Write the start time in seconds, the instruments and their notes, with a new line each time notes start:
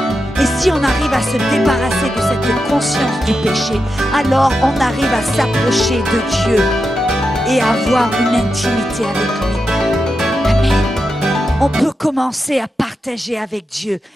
Already playing: five-string banjo D4
0.00 steel-string acoustic guitar D4
0.09 upright bass G1, five-string banjo G3, steel-string acoustic guitar G3
0.35 upright bass D2, steel-string acoustic guitar G3 B3 E4, mandolin B3 E4 B4 G5, five-string banjo D4
0.49 five-string banjo G4
0.62 upright bass C#2, steel-string acoustic guitar D3, five-string banjo B3
0.75 five-string banjo G4, mandolin C#5
0.87 upright bass B1, steel-string acoustic guitar G3 B3 E4, five-string banjo G3, mandolin B3 E4 B4 D5 G5
1.01 five-string banjo D4, mandolin D#5
1.13 upright bass A1, steel-string acoustic guitar A2, five-string banjo E4, mandolin C#5
1.26 five-string banjo G4, mandolin B4
1.39 steel-string acoustic guitar E3 A3 C#4 E4, mandolin A3 E4 A4 C#5 A5, five-string banjo A3
1.53 five-string banjo E4, mandolin G4
1.65 upright bass E1, steel-string acoustic guitar E3, five-string banjo E3, mandolin A4
1.78 five-string banjo A3, mandolin B4
1.90 steel-string acoustic guitar F#3, mandolin A3 E4 C#5 A5, five-string banjo G4
2.05 five-string banjo A3, mandolin D5
2.17 upright bass G1, steel-string acoustic guitar G3, five-string banjo D4, mandolin E5
2.30 mandolin G4, five-string banjo G4
2.42 steel-string acoustic guitar G3 B3 E4, five-string banjo G3, mandolin B3 E4 B4 G5
2.56 steel-string acoustic guitar B3 E4, five-string banjo D4, mandolin D5
2.69 upright bass D2, steel-string acoustic guitar D3, five-string banjo D3, mandolin E5
2.82 five-string banjo G3, mandolin F#5
2.94 steel-string acoustic guitar G3 B3 E4, mandolin B3 E4 B4 G5, five-string banjo G4
3.08 five-string banjo G3, steel-string acoustic guitar B3 E4, mandolin A5
3.21 upright bass D2, steel-string acoustic guitar D3, five-string banjo G3
3.27 five-string banjo A3
3.34 five-string banjo D4
3.46 steel-string acoustic guitar D3 A3 D4 F#4, mandolin A3 F#4 D5 F#5, five-string banjo D4
3.60 five-string banjo D4, steel-string acoustic guitar D4 F#4
3.72 upright bass G1, steel-string acoustic guitar G2, five-string banjo G3
3.87 five-string banjo B3
3.98 steel-string acoustic guitar D3 G3 B3 G4, mandolin B3 G4 D5 G5, five-string banjo D4
4.12 five-string banjo G4
4.24 upright bass G1, five-string banjo G3, steel-string acoustic guitar G3
4.50 upright bass D2, steel-string acoustic guitar G3 B3 E4, five-string banjo G3, mandolin B3 E4 B4 G5
4.63 five-string banjo B3
4.76 upright bass C#2, steel-string acoustic guitar D3, five-string banjo D4
4.89 five-string banjo G3, mandolin C#5
5.01 upright bass B1, steel-string acoustic guitar G3 B3 E4, mandolin B3 E4 B4 D5 G5, five-string banjo B3
5.15 steel-string acoustic guitar B3 E4, five-string banjo D4, mandolin D#5
5.28 upright bass A1, steel-string acoustic guitar A2, five-string banjo G3, mandolin C#5
5.33 five-string banjo A3
5.41 five-string banjo E4, mandolin B4
5.53 steel-string acoustic guitar E3 A3 C#4 E4, mandolin A3 E4 A4 C#5 A5, five-string banjo A3
5.67 steel-string acoustic guitar C#4 E4, five-string banjo G4, mandolin G4
5.79 upright bass E1, steel-string acoustic guitar E2, five-string banjo E4, mandolin A4
5.93 five-string banjo C#4, mandolin B4
6.05 steel-string acoustic guitar E3 A3 C#4 E4, mandolin A3 E4 C#5 A5, five-string banjo G4
6.18 five-string banjo A3, steel-string acoustic guitar C#4 E4, mandolin D5
6.31 upright bass G1, steel-string acoustic guitar G3, five-string banjo G3, mandolin E5
6.45 five-string banjo D4, mandolin G4
6.57 upright bass A1, steel-string acoustic guitar G3 B3 E4, five-string banjo G3, mandolin B3 E4 B4 G5
6.71 five-string banjo G4, mandolin D5
6.83 upright bass B1, steel-string acoustic guitar D3, five-string banjo D4, mandolin E5
6.96 five-string banjo B3, mandolin F#5
7.08 upright bass C#2, steel-string acoustic guitar G3 B3 E4, mandolin B3 E4 B4 G5, five-string banjo G4
7.22 five-string banjo G3, mandolin A5
7.34 upright bass D2, steel-string acoustic guitar D3, five-string banjo A3, mandolin F#5
7.49 mandolin G5
7.60 steel-string acoustic guitar D3 A3 D4 F#4, mandolin A3 F#4 D5 E5 F#5, five-string banjo D4
7.73 five-string banjo D4, steel-string acoustic guitar D4 F#4, mandolin C#5
7.86 upright bass A1, steel-string acoustic guitar A2, five-string banjo A3, mandolin D5
7.99 five-string banjo D4, mandolin A4
8.12 steel-string acoustic guitar D3 A3 D4 F#4, mandolin A3 F#4 D5 F#5, five-string banjo D4
8.25 five-string banjo A3, mandolin E5
8.38 upright bass G1, five-string banjo G3, steel-string acoustic guitar G3
8.51 five-string banjo D4
8.63 steel-string acoustic guitar G3 B3 E4, five-string banjo G3, mandolin B3 E4 B4 G5
8.77 five-string banjo G4
8.89 upright bass D2, steel-string acoustic guitar D3, five-string banjo G3
9.03 five-string banjo G4, mandolin C#5
9.15 steel-string acoustic guitar G3 B3 E4, mandolin B3 E4 B4 D5 G5, five-string banjo D4
9.29 five-string banjo G3, mandolin D#5
9.41 upright bass A1, steel-string acoustic guitar A2, five-string banjo A3, mandolin C#5
9.55 five-string banjo E4, mandolin B4
9.67 steel-string acoustic guitar E3 A3 C#4 E4, mandolin A3 E4 A4 C#5 A5, five-string banjo A3
9.80 mandolin G4, five-string banjo G4
9.93 upright bass E1, steel-string acoustic guitar E2, five-string banjo E4, mandolin A4
10.06 five-string banjo C#4, mandolin B4
10.19 steel-string acoustic guitar E3 A3 C#4 E4, mandolin A3 E4 C#5 A5, five-string banjo G4
10.32 five-string banjo A3, steel-string acoustic guitar C#4 E4, mandolin D5
10.45 upright bass G1, steel-string acoustic guitar G3, five-string banjo G3, mandolin E5
10.58 five-string banjo D4, mandolin G4
10.70 steel-string acoustic guitar G3 B3 E4, five-string banjo G3, mandolin B3 E4 B4 G5
10.83 steel-string acoustic guitar B3 E4, five-string banjo G4, mandolin D5
10.96 upright bass D2, steel-string acoustic guitar D3, five-string banjo D4, mandolin E5
11.09 five-string banjo B3, mandolin F#5
11.21 steel-string acoustic guitar G3 B3 E4, mandolin B3 E4 B4 G5, five-string banjo G4
11.35 five-string banjo G3, steel-string acoustic guitar B3 E4, mandolin A5
11.48 upright bass D2, steel-string acoustic guitar D3, five-string banjo A3
11.62 five-string banjo D4
11.73 steel-string acoustic guitar D3 A3 D4 F#4, mandolin A3 F#4 D5 F#5, five-string banjo A3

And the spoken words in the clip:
Et si on arrive à se débarrasser de cette conscience du péché, alors on arrive à s'approcher de Dieu et avoir une intimité avec lui. Amen. On peut commencer à partager avec Dieu,